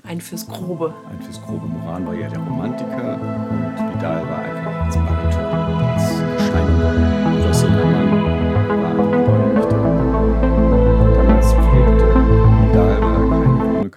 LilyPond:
<<
  \new Staff \with { instrumentName = "Synth texture" } { \time 4/4 \key a \minor \tempo 4 = 104 e''1~ | e''1~ | e''1~ | e''1 |
r1 | r1 | }
  \new Staff \with { instrumentName = "Analog synth lead" } { \time 4/4 \key a \minor r1 | r1 | r1 | r2. r8 b'8 |
c''8 d''4 r8 c''8 b'8 c''4 | b'8 a'2. r8 | }
  \new Staff \with { instrumentName = "String machine" } { \time 4/4 \key a \minor << { c''1 | b'1~ | b'1~ | b'1 |
c''1~ | c''1 | } \\ { <e a c' a'>1~ | <e a c' a'>1 | <e gis b gis'>1~ | <e gis b gis'>1 |
<e a c' a'>1~ | <e a c' a'>1 | } >> }
  \new Staff \with { instrumentName = "Synth arpeggio sound" } { \clef bass \time 4/4 \key a \minor a,16 r16 a16 a,16 e16 c16 a16 r16 c'16 a,16 a,16 a,16 a,16 r16 a16 a,16 | e16 c16 a16 r16 c'16 a,16 a,16 a,16 a,16 r16 a16 a,16 e16 c16 a16 r16 | gis16 e,16 e,16 e,16 e,16 r16 e16 e,16 b,16 gis,16 e16 r16 gis16 e,16 e,16 e,16 | e,16 r16 e16 e,16 b,16 gis,16 e16 r16 gis16 e,16 e,16 gis,16 gis16 r16 gis,16 b16 |
a,16 r16 a16 a,16 e16 c16 a16 r16 c'16 a,16 a,16 a,16 a,16 r16 a16 a,16 | e16 c16 a16 r16 c'16 a,16 a,16 a,16 a,16 r16 a16 a,16 e16 c16 a16 r16 | }
  \new Staff \with { instrumentName = "Analog synth bass" } { \clef bass \time 4/4 \key a \minor r1 | r1 | r1 | r1 |
a,,1~ | a,,1 | }
>>